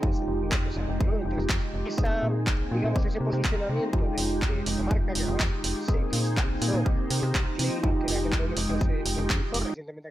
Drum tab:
HH |--------|--------|-o-o-o-o|-o-o-o-o|
CP |--x---x-|--x---x-|--x---x-|--x---x-|
BD |o-o-o-o-|o-o-o-o-|o-o-o-o-|o-o-o-o-|

HH |-o-o-o-o|
CP |--x---x-|
BD |o-o-o-o-|